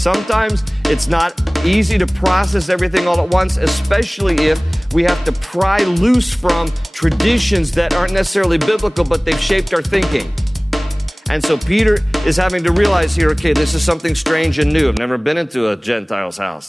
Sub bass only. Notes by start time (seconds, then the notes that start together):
0.32 A#1
0.50 G1
1.38 D2
1.91 C2
3.14 E2
3.32 C2
4.20 G1
4.55 E2
4.73 F1
5.97 A1
6.14 F1
7.03 C2
7.56 D1
8.79 F1
8.97 D1
9.85 A1
10.20 F1
10.38 G1
11.61 A#1
11.79 G1
12.67 D2
13.20 C2
14.44 E2
14.61 C2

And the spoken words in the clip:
Sometimes it's not easy to process everything all at once, especially if we have to pry loose from traditions that aren't necessarily biblical, but they've shaped our thinking. And so Peter is having to realize here, okay, this is something strange and new. I've never been into a Gentile's house.